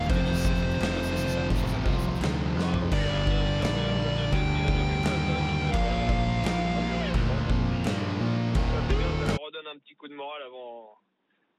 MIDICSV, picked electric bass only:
0, 0, Header, 1, 2, 480
1, 0, Start_track
1, 0, Tempo, 705053
1, 66, Time_signature, 4, 2, 24, 8
1, 6387, End_track
2, 0, Start_track
2, 0, Title_t, "Picked electric bass"
2, 0, Program_c, 0, 34
2, 64, Note_on_c, 0, 29, 96
2, 523, Note_off_c, 0, 29, 0
2, 538, Note_on_c, 0, 29, 98
2, 1000, Note_off_c, 0, 29, 0
2, 1024, Note_on_c, 0, 33, 97
2, 1254, Note_off_c, 0, 33, 0
2, 1263, Note_on_c, 0, 36, 94
2, 1494, Note_off_c, 0, 36, 0
2, 1506, Note_on_c, 0, 38, 88
2, 1736, Note_off_c, 0, 38, 0
2, 1748, Note_on_c, 0, 41, 94
2, 1976, Note_off_c, 0, 41, 0
2, 1987, Note_on_c, 0, 31, 94
2, 2445, Note_off_c, 0, 31, 0
2, 2468, Note_on_c, 0, 34, 103
2, 2926, Note_off_c, 0, 34, 0
2, 2943, Note_on_c, 0, 38, 98
2, 3403, Note_off_c, 0, 38, 0
2, 3427, Note_on_c, 0, 39, 88
2, 3885, Note_off_c, 0, 39, 0
2, 3907, Note_on_c, 0, 34, 100
2, 4365, Note_off_c, 0, 34, 0
2, 4385, Note_on_c, 0, 34, 99
2, 4844, Note_off_c, 0, 34, 0
2, 4861, Note_on_c, 0, 38, 96
2, 5093, Note_off_c, 0, 38, 0
2, 5102, Note_on_c, 0, 41, 99
2, 5333, Note_off_c, 0, 41, 0
2, 5349, Note_on_c, 0, 43, 94
2, 5577, Note_off_c, 0, 43, 0
2, 5583, Note_on_c, 0, 46, 96
2, 5814, Note_off_c, 0, 46, 0
2, 5822, Note_on_c, 0, 27, 106
2, 6282, Note_off_c, 0, 27, 0
2, 6301, Note_on_c, 0, 31, 100
2, 6387, Note_off_c, 0, 31, 0
2, 6387, End_track
0, 0, End_of_file